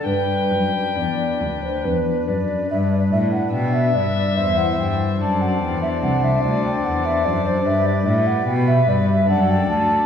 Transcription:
<<
  \new Staff \with { instrumentName = "Flute" } { \time 3/4 \key g \major \tempo 4 = 73 b'4 d''8. c''16 b'8 d''8 | e''16 d''16 e''16 fis''16 g''16 e''16 d''8 e''16 fis''16 g''8 | a''16 fis''16 g''16 e''16 fis''16 e''16 d''16 g''16 fis''16 e''16 d''16 c''16 | e''16 d''16 e''16 fis''16 g''16 e''16 d''16 e''16 fis''16 g''16 a''8 | }
  \new Staff \with { instrumentName = "Violin" } { \time 3/4 \key g \major g''2 r4 | r4 e''2 | d''2.~ | d''4 b'4 a'4 | }
  \new Staff \with { instrumentName = "Pipe organ" } { \time 3/4 \key g \major <d' b'>2. | <d' b'>2 <e' c''>4 | <d' a' c''>2. | <d' g' b'>2 <d' a' d''>4 | }
  \new Staff \with { instrumentName = "Pipe organ" } { \clef bass \time 3/4 \key g \major g,8 fis,8 e,8 d,8 e,8 fis,8 | g,8 a,8 b,8 g,8 e,8 g,8 | fis,8 e,8 c,8 d,8 e,8 fis,8 | g,8 a,8 b,8 g,8 fis,8 d,8 | }
  \new Staff \with { instrumentName = "Cello" } { \clef bass \time 3/4 \key g \major g,8 fis,8 e,8 d,8 e,8 fis,8 | g,8 a,8 b,8 g,8 e,8 g,8 | fis,8 e,8 c,8 d,8 e,8 fis,8 | g,8 a,8 b,8 g,8 fis,8 d,8 | }
>>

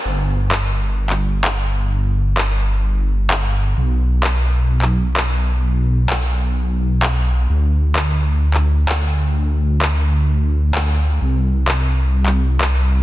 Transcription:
<<
  \new Staff \with { instrumentName = "Detuned saw bass" } { \clef bass \time 4/4 \key g \major \tempo 4 = 129 g,,1~ | g,,1 | b,,1~ | b,,1 |
d,1~ | d,1 | c,1 | }
  \new DrumStaff \with { instrumentName = "Drums" } \drummode { \time 4/4 r4 hc4 r16 hc8. hc4 | r4 hc4 r4 hc4 | r4 hc4 r16 hc8. hc4 | r4 hc4 r4 hc4 |
r4 hc4 r16 hc8. hc4 | r4 hc4 r4 hc4 | r4 hc4 r16 hc8. hc4 | }
>>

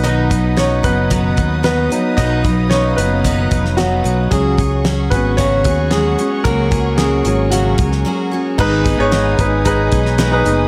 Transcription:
<<
  \new Staff \with { instrumentName = "String section" } { \time 4/4 \key b \lydian \tempo 4 = 112 << { <b' dis'' dis'''>1~ | <b' dis'' dis'''>1 | <gis' cis'' cis'''>1~ | <gis' cis'' cis'''>1 |
<b' dis'' dis'''>1 | } \\ { fis''2.~ fis''8 eis''8~ | eis''1 | fis''1~ | fis''1 |
gis''1 | } >> }
  \new Staff \with { instrumentName = "Grand piano" } { \time 4/4 \key b \lydian <dis' dis''>4 <cis' cis''>8 <b b'>4 r8 <b b'>4 | <dis' dis''>4 <cis' cis''>8 <b b'>4 r8 <fis fis'>4 | gis'4. <b b'>8 <cis' cis''>4 <gis gis'>4 | <ais ais'>4 <gis gis'>4 <fis fis'>4. r8 |
<dis' gis' b'>8 r16 <dis' gis' cis''>8 r16 <dis' gis' b'>8 <dis' gis' b'>4 r16 <dis' gis' b'>8 r16 | }
  \new Staff \with { instrumentName = "Grand piano" } { \clef bass \time 4/4 \key b \lydian <fis b dis'>2.~ <fis b dis'>8 <fis b dis'>8 | r1 | <fis gis cis'>8 r2. r8 | r4. <fis gis cis'>4. r4 |
gis,4. r2 r8 | }
  \new Staff \with { instrumentName = "Steel-string acoustic guitar" } { \time 4/4 \key b \lydian <b, dis fis b dis' b'>8 <fis b dis' b'>8 <fis b dis' b'>8 <fis b dis' b'>8 <b, dis fis b dis' b'>8 <fis b dis' b'>8 <fis b dis' b'>8 <fis b dis' b'>8 | <b, dis fis b dis' b'>8 <fis b dis' b'>8 <fis b dis' b'>8 <fis b dis' b'>8 <b, dis fis b dis' b'>8 <fis b dis' b'>8 <fis b dis' b'>8 <fis b dis' b'>8 | <cis fis cis' fis' gis'>8 <cis' fis' gis'>8 <fis cis' fis' gis'>8 <cis' fis' gis'>8 <cis fis cis' fis' gis'>8 <cis' fis' gis'>8 <fis cis' fis' gis'>8 <cis' fis' gis'>8 | <cis fis cis' fis' gis'>8 <cis' fis' gis'>8 <fis cis' fis' gis'>8 <cis' fis' gis'>8 <cis fis cis' fis' gis'>8 <cis' fis' gis'>8 <fis cis' fis' gis'>8 <cis' fis' gis'>8 |
<gis, dis gis b dis' gis'>8 <gis b dis' gis'>8 <gis, dis gis b dis' gis'>8 <gis b dis' gis'>8 <gis b dis' gis'>8 <gis b dis' gis'>8 <gis, dis gis b dis' gis'>8 <gis b dis' gis'>8 | }
  \new Staff \with { instrumentName = "Fingered electric bass" } { \clef bass \time 4/4 \key b \lydian b,,4. fis,,4 dis,4 r8 | b,,4. fis,,4 eis,,4 b,,8 | cis,4. gis,,4 dis,4 r8 | cis,4. gis,,4 cis,8 r4 |
gis,,8. gis,,8. gis,,4 b,,4 fis,,8 | }
  \new DrumStaff \with { instrumentName = "Drums" } \drummode { \time 4/4 hh8 <hh bd>8 <hh sn>8 <hh bd>8 <hh bd>8 <hh bd>8 <hh sn>8 hh8 | <hh bd>8 <hh bd>8 <hh sn>8 hh8 <hh bd>8 <hh bd>16 sn16 <hh sn>8 hh8 | <hh bd>8 <hh bd>8 <hh sn>8 <hh bd>8 <hh bd>8 <hh bd>8 <hh sn>8 hh8 | <hh bd>8 <hh bd>8 <hh sn>8 hh8 hh8 <hh bd>16 sn16 r4 |
<cymc bd>8 <hh bd>8 <hh sn>8 <hh bd>8 <hh bd>8 <hh bd>16 sn16 <hh sn>8 hh8 | }
>>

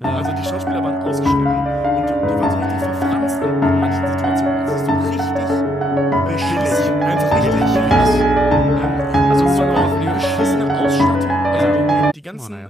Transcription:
<<
  \new Staff \with { instrumentName = "Grand piano" } { \time 2/4 \key fis \minor \tempo 4 = 99 << { a''8 r4. | b''8 r4. | a''8 r4. | r2 |
a''8 r4. | b''8 r4. | a''8 r8 gis''8 r8 | a''8 r8 gis''8 r8 |
a''8 r4. | b''8 r4. | } \\ { \tuplet 3/2 { r8 fis''8 cis''8 fis''8 cis''8 a'8 } | \tuplet 3/2 { r8 eis''8 d''8 eis''8 d''8 b'8 } | \tuplet 3/2 { r8 fis''8 cis''8 fis''8 cis''8 a'8 } | \tuplet 3/2 { a''8 fis''8 cis''8 fis''8 cis''8 a'8 } |
r16 a'16 fis''16 cis''16 a'16 cis16 fis''16 cis''16 | r16 b'16 gis''16 d''16 b'16 d16 gis''16 d''16 | r16 a'16 fis''16 cis''16 r16 gis'16 gis''16 d''16 | r16 a'16 fis''16 cis''16 r16 gis'16 eis''16 cis''16 |
r16 a'16 fis''16 cis''16 a'16 cis16 fis''16 cis''16 | r16 b'16 gis''16 d''16 b'16 d16 gis''16 d''16 | } >> }
  \new Staff \with { instrumentName = "Grand piano" } { \clef bass \time 2/4 \key fis \minor fis,4 \tuplet 3/2 { cis'4 cis8 } | cis,4 \tuplet 3/2 { d'4 gis,8 } | fis,4 \tuplet 3/2 { cis'4 cis8 } | fis,4 \tuplet 3/2 { cis'4 cis8 } |
fis,4 \tuplet 3/2 { cis'4 cis8 } | fis,4 \tuplet 3/2 { d'4 d8 } | \tuplet 3/2 { a,,8 cis'4 b,,8 d'4 } | \tuplet 3/2 { cis,8 cis'4 cis,8 cis'4 } |
fis,4 \tuplet 3/2 { cis'4 cis8 } | fis,4 \tuplet 3/2 { d'4 d8 } | }
>>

